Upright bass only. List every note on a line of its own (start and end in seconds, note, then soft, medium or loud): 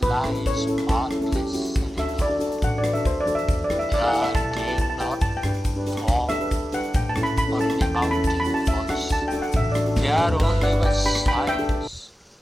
0.03 0.19 A1 medium
0.24 0.74 A1 medium
0.89 1.55 E2 medium
1.76 1.93 D2 medium
1.97 2.47 D2 medium
2.62 2.95 A1 medium
3.05 3.25 D2 medium
3.26 3.46 E2 medium
3.48 3.65 E2 medium
3.69 4.20 E2 medium
4.35 5.01 B1 medium
5.22 5.38 G2 medium
5.43 5.93 G2 medium
6.08 6.74 D2 medium
6.95 7.11 A2 medium
7.17 7.66 A2 medium
7.81 8.47 E2 loud
8.67 8.84 D2 medium
8.89 9.39 D2 medium
9.54 10.20 A1 medium
10.40 11.06 G1 loud
11.26 11.88 D2 medium